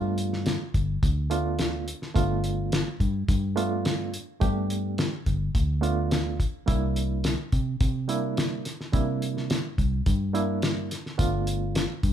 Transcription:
Already playing: G2 A3 B3 D4 F4
0.18 closed hi-hat
0.33 snare
0.46 snare, closed hi-hat
0.74 G1, kick, closed hi-hat
1.03 D2, kick, closed hi-hat
1.30 A3 B3 D4 F4, closed hi-hat
1.59 snare, closed hi-hat
1.88 closed hi-hat
2.02 snare
2.14 G1 A3 B3 D4 F4, kick, closed hi-hat
2.44 closed hi-hat
2.72 snare, closed hi-hat
3.00 G2, kick, closed hi-hat
3.29 G2, kick, closed hi-hat
3.56 A3 B3 D4 F4, closed hi-hat
3.85 snare, closed hi-hat
4.14 closed hi-hat
4.40 G2 A3 B3 D4 G4, kick, closed hi-hat
4.70 closed hi-hat
4.98 snare, closed hi-hat
5.26 G1, kick, closed hi-hat
5.55 D2, kick, closed hi-hat
5.81 A3 B3 D4 F4, closed hi-hat
6.11 snare, closed hi-hat
6.40 kick, closed hi-hat
6.66 C2 G3 A#3 D4 E4, kick, closed hi-hat
6.96 closed hi-hat
7.24 snare, closed hi-hat
7.52 C3, kick, closed hi-hat
7.81 C3, kick, closed hi-hat
8.08 G3 A#3 D4 E4, closed hi-hat
8.37 snare, closed hi-hat
8.65 snare, closed hi-hat
8.81 snare
8.92 C3 G3 A#3 D4 E4, kick, closed hi-hat
9.22 closed hi-hat
9.37 snare
9.50 snare, closed hi-hat
9.78 C2, kick, closed hi-hat
10.06 G2, kick, closed hi-hat
10.33 G3 A#3 D4 E4, closed hi-hat
10.62 snare, closed hi-hat
10.91 snare, closed hi-hat
11.06 snare
11.18 G1 A3 B3 D4 F4, kick, closed hi-hat
11.47 closed hi-hat
11.75 snare, closed hi-hat
12.03 G2, kick, closed hi-hat

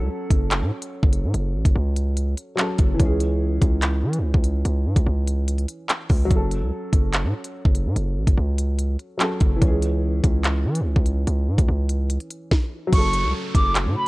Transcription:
Already playing: F#3 C#4 A4
0.31 F#1, kick, closed hi-hat
0.51 clap, closed hi-hat
0.62 A2
0.82 closed hi-hat
1.03 F#1, kick
1.13 closed hi-hat
1.24 A2
1.34 F#1, closed hi-hat
1.55 A1
1.65 F#1, kick, closed hi-hat
1.75 C#2
1.96 closed hi-hat
2.17 closed hi-hat
2.37 closed hi-hat
2.56 F#3 C#4, clap, closed hi-hat
2.61 A4
2.78 F#1, kick, closed hi-hat
2.94 E3
3.00 C#2 C#4, kick, closed hi-hat
3.05 G#4
3.20 closed hi-hat
3.62 C#2, kick, closed hi-hat
3.82 clap, closed hi-hat
4.03 E3
4.13 closed hi-hat
4.18 C#2
4.34 C#2, kick
4.44 closed hi-hat
4.65 C#2, closed hi-hat
4.86 G#2
4.96 C#2, kick, closed hi-hat
5.06 C#2
5.27 closed hi-hat
5.48 closed hi-hat
5.58 closed hi-hat
5.68 closed hi-hat
5.89 clap, closed hi-hat
6.09 C#2, kick, open hi-hat
6.25 F#3
6.31 F#1 C#4, kick, closed hi-hat
6.36 A4
6.51 closed hi-hat
6.62 C#2
6.93 F#1, kick, closed hi-hat
7.13 clap, closed hi-hat
7.24 A2
7.44 closed hi-hat
7.65 F#1, kick
7.75 closed hi-hat
7.86 A2
7.96 F#1, closed hi-hat
8.17 A1
8.27 F#1, kick, closed hi-hat
8.37 C#2
8.58 closed hi-hat
8.79 closed hi-hat
8.99 closed hi-hat
9.18 F#3 C#4, clap, closed hi-hat
9.23 A4
9.40 F#1, kick, closed hi-hat
9.56 E3
9.62 C#2 C#4, kick, closed hi-hat
9.67 G#4
9.82 closed hi-hat
10.24 C#2, kick, closed hi-hat
10.44 clap, closed hi-hat
10.65 E3
10.75 closed hi-hat
10.81 C#2
10.96 C#2, kick
11.06 closed hi-hat
11.27 C#2, closed hi-hat
11.48 G#2
11.58 C#2, kick, closed hi-hat
11.69 C#2
11.89 closed hi-hat
12.10 closed hi-hat
12.20 closed hi-hat
12.30 closed hi-hat
12.51 kick, snare
12.87 F#3
12.93 F#1 C#3 A3 C#4 F#4 C#6, kick, closed hi-hat, crash, downlifter
12.98 A4
13.13 closed hi-hat
13.24 C#2
13.55 F#1 D6, kick, closed hi-hat
13.75 clap, closed hi-hat
13.86 A2
13.96 B5

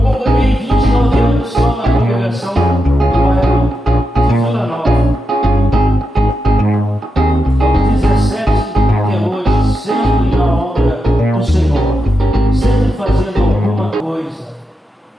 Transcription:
Already playing: G#1
0.13 muted clean electric guitar stroke
0.26 A#1 C4 D#4 G#4
0.41 G#1, muted clean electric guitar stroke
0.54 muted clean electric guitar stroke
0.70 G1 C4 D#4 G#4
0.83 G#1 C4 D#4 G#4
0.98 A1, muted clean electric guitar stroke
1.12 A#1 C#4 F4 G#4
1.27 muted clean electric guitar stroke
1.40 muted clean electric guitar stroke
1.55 A#1 C#4 F4 G#4
1.69 muted clean electric guitar stroke
1.84 A#1 C#4 F4 G#4
1.98 A#2, muted clean electric guitar stroke
2.14 muted clean electric guitar stroke
2.42 muted clean electric guitar stroke
2.56 F2 C#4 F4 G#4
2.72 muted clean electric guitar stroke
2.85 C#2, muted clean electric guitar stroke
3.00 C#4 F4 G#4
3.14 A1 C#4 F4 G#4
3.29 muted clean electric guitar stroke
3.42 A#1 C#4 F4 G#4
3.58 muted clean electric guitar stroke
3.71 muted clean electric guitar stroke
3.86 A#1 C#4 F4 G#4
4.00 muted clean electric guitar stroke
4.16 A#1 C#4 F4 G#4
4.29 A#2, muted clean electric guitar stroke
4.44 muted clean electric guitar stroke
4.72 muted clean electric guitar stroke
4.85 A#1 C#4 F4 G#4
5.01 muted clean electric guitar stroke
5.14 muted clean electric guitar stroke
5.29 C#4 F4 G#4
5.43 G1 C#4 F4 G#4
5.59 muted clean electric guitar stroke
5.72 G#1 C4 D#4 G#4
5.88 muted clean electric guitar stroke
6.01 muted clean electric guitar stroke
6.15 G#1 C4 D#4 G#4
6.30 muted clean electric guitar stroke
6.45 G#1 C4 D#4 G#4
6.59 G#2, muted clean electric guitar stroke
6.74 muted clean electric guitar stroke
7.02 muted clean electric guitar stroke
7.16 D#2 C4 D#4 G#4
7.31 muted clean electric guitar stroke
7.45 C2, muted clean electric guitar stroke
7.60 C4 D#4 G#4
7.74 G1 C4 D#4 G#4
7.90 muted clean electric guitar stroke
8.03 G#1 C4 D#4 G#4
8.18 muted clean electric guitar stroke
8.32 muted clean electric guitar stroke
8.47 G#1 C4 D#4 G#4
8.60 muted clean electric guitar stroke
8.75 G#1 C4 D#4 G#4
8.89 G#2, muted clean electric guitar stroke
9.04 muted clean electric guitar stroke
9.32 muted clean electric guitar stroke
9.46 G#1 C4 D#4 G#4
9.60 muted clean electric guitar stroke
9.75 muted clean electric guitar stroke
9.89 C4 D#4 G#4
10.03 A1 C4 D#4 G#4
10.18 muted clean electric guitar stroke
10.31 A#1 C#4 G#4 A#4
10.47 muted clean electric guitar stroke
10.60 muted clean electric guitar stroke
10.75 A#1 C#4 G#4 A#4
10.89 muted clean electric guitar stroke
11.05 A#1 C#4 G#4 A#4
11.19 A#2, muted clean electric guitar stroke
11.34 muted clean electric guitar stroke
11.48 D#2
11.63 muted clean electric guitar stroke
11.75 A#1 C#4 G4 A#4
11.91 muted clean electric guitar stroke
12.04 G1, muted clean electric guitar stroke
12.20 C#4 G4 A#4
12.33 G#1 C4 G4 A#4
12.48 muted clean electric guitar stroke
12.61 G#1 C4 G4 A#4
12.78 muted clean electric guitar stroke
12.91 muted clean electric guitar stroke
13.06 G#1 C4 G4 A#4
13.20 muted clean electric guitar stroke
13.35 G#1 C4 G4 A#4
13.49 G#2, muted clean electric guitar stroke
13.65 muted clean electric guitar stroke
13.78 muted clean electric guitar stroke
13.93 D#4 G#4 C5

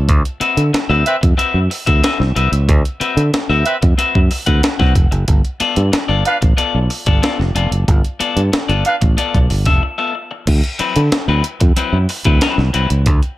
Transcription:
0.09 D2, kick, closed hi-hat
0.25 closed hi-hat
0.40 C4 F#4 B4 E5, muted fingered electric bass stroke, closed hi-hat
0.57 D3, closed hi-hat
0.73 muted clean electric guitar stroke, muted fingered electric bass stroke, snare, closed hi-hat
0.89 D2 C4 F#4 B4 E5
1.06 C4 B4 E5, muted clean electric guitar stroke, closed hi-hat
1.21 F2, muted clean electric guitar stroke, kick, closed hi-hat
1.37 C4 F#4 B4 E5, muted fingered electric bass stroke, closed hi-hat
1.54 F#2
1.70 muted clean electric guitar stroke, open hi-hat
1.86 D2 C4 F#4 B4 E5, kick, closed hi-hat
2.03 C4 F#4 B4 E5, snare, closed hi-hat
2.19 C2, muted clean electric guitar stroke, snare
2.36 C2 C4 F#4 B4 E5, closed hi-hat
2.52 C#2, muted clean electric guitar stroke, closed hi-hat
2.69 D2, kick, closed hi-hat
2.85 closed hi-hat
3.00 C4 F#4 B4 E5, muted fingered electric bass stroke, closed hi-hat
3.17 D3, closed hi-hat
3.33 muted fingered electric bass stroke, muted clean electric guitar stroke, snare, closed hi-hat
3.49 D2 C4 F#4 B4 E5
3.65 C4 B4 E5, muted clean electric guitar stroke, closed hi-hat
3.82 F2, muted clean electric guitar stroke, kick, closed hi-hat
3.98 C4 F#4 B4 E5, muted fingered electric bass stroke, closed hi-hat
4.15 F#2, kick
4.31 muted clean electric guitar stroke, open hi-hat
4.46 D2 C4 F#4 B4 F#5, kick, closed hi-hat
4.63 muted clean electric guitar stroke, snare, closed hi-hat
4.79 C2 C4 F#4 B4 F#5, kick, snare
4.95 F1, muted clean electric guitar stroke, kick, closed hi-hat
5.11 F#1, muted clean electric guitar stroke, closed hi-hat
5.28 G1, kick, closed hi-hat
5.45 closed hi-hat
5.60 B3 F4 A4 D5, muted fingered electric bass stroke, closed hi-hat
5.76 G2, closed hi-hat
5.92 muted clean electric guitar stroke, muted fingered electric bass stroke, snare, closed hi-hat
6.08 G1 B3 F4 A4 D5
6.25 D4 B4 F5, muted clean electric guitar stroke, closed hi-hat
6.41 A1, muted clean electric guitar stroke, kick, closed hi-hat
6.57 B3 F4 A4 D5, muted fingered electric bass stroke, closed hi-hat
6.75 B1
6.90 muted clean electric guitar stroke, open hi-hat
7.06 G1 B3 F4 A4 D5, kick, closed hi-hat
7.22 B3 F4 A4 D5, snare, closed hi-hat
7.39 F1, muted clean electric guitar stroke, snare
7.55 F1 B3 F4 A4 D5, closed hi-hat
7.71 F#1, muted clean electric guitar stroke, closed hi-hat
7.88 G1, kick, closed hi-hat
8.05 closed hi-hat
8.20 B3 F4 A4 D5, muted fingered electric bass stroke, closed hi-hat
8.36 G2, closed hi-hat
8.53 muted clean electric guitar stroke, muted fingered electric bass stroke, snare, closed hi-hat
8.69 G1 B3 F4 A4 D5, closed hi-hat
8.85 D4 B4 F5, muted clean electric guitar stroke, closed hi-hat
9.01 A1, muted clean electric guitar stroke, kick, closed hi-hat
9.17 B3 F4 A4 D5, closed hi-hat
9.35 B1, kick, closed hi-hat
9.50 G1, muted clean electric guitar stroke, open hi-hat
9.65 F1 B3 F4 A4 E5, kick, snare, closed hi-hat
9.82 muted clean electric guitar stroke
9.98 B3 F4 A4 E5
10.15 muted clean electric guitar stroke
10.31 muted clean electric guitar stroke
10.47 D2, kick, closed hi-hat, crash
10.64 closed hi-hat
10.79 F#3 C4 E4 B4, muted fingered electric bass stroke, closed hi-hat
10.96 D3, closed hi-hat
11.12 muted clean electric guitar stroke, muted fingered electric bass stroke, snare, closed hi-hat
11.28 D2 F#3 C4 E4 B4
11.44 muted clean electric guitar stroke, closed hi-hat
11.60 F2, muted clean electric guitar stroke, kick, closed hi-hat
11.76 F#3 C4 E4 B4, muted fingered electric bass stroke, closed hi-hat
11.93 F#2
12.09 muted clean electric guitar stroke, open hi-hat
12.24 D2 F#3 C4 E4 B4, kick, closed hi-hat
12.41 F#3 C4 E4 B4, snare, closed hi-hat
12.58 C2, muted clean electric guitar stroke, snare
12.74 C2 F#3 C4 E4 B4, closed hi-hat
12.90 C#2, muted clean electric guitar stroke, closed hi-hat
13.06 D2, kick, closed hi-hat
13.23 closed hi-hat

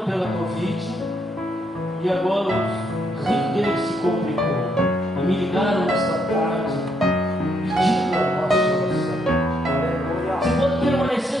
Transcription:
0.24 A2
0.63 E3
1.00 C#4
1.37 E4
1.75 E3
2.13 C#4
2.49 A2 E5
2.89 E3
3.26 C#3 F#5
3.64 E4 E5
4.04 A3
4.38 E3 D5
4.77 F#2 C#5
5.16 C#3
5.53 A3
5.89 C#4 E5
6.29 A3
6.66 C#3
7.01 F#2 D#5
7.40 D#3
7.70 G#5
7.76 F#3 F#5
8.13 F#4 E5
8.51 F#3 D#5
8.91 D#3
9.26 E2 C#5
9.65 C#3 E5
10.05 E3
10.42 E2 D5
10.83 B2

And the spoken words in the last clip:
pela Covid e agora o rim dele se complicou. E me ligaram nesta tarde pedindo a nossa oração. Aleluia. Você pode permanecer